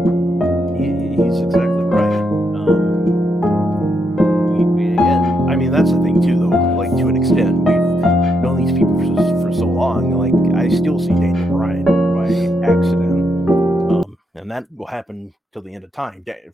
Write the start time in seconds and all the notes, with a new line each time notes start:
Already playing: F2 C#3 F3 A#3 C#4 F5
0.05 F3
0.41 F2 D#5
0.79 C#3
1.18 F3 A#3 C#4
1.54 F3 C#5
1.91 G#2 C5
2.31 D#3
2.67 F3 G#3 D#4 A#4
3.06 F3
3.42 G#2 G#4
3.81 D#3
4.18 F3 G#3 D#4 C5
4.59 F3
4.98 F2 G#5
5.39 C3
5.77 F3 G#3 D#4
6.15 F3
6.52 F2 F5
6.92 C3
7.30 F3 G#3 D#4
7.66 F3 D#5
8.03 F2 F5
8.43 C3
8.81 F3 G#3 D#4
9.17 F3 D#5
9.58 F2
9.96 C3
10.33 F3 G#3 D#4
10.72 F3
11.10 F2
11.49 C#3
11.86 F3 A#3 C#4 C#5
12.29 F3
12.67 F2 A#4
13.09 C#3
13.47 F3 A#3 C#4 G4
13.90 F3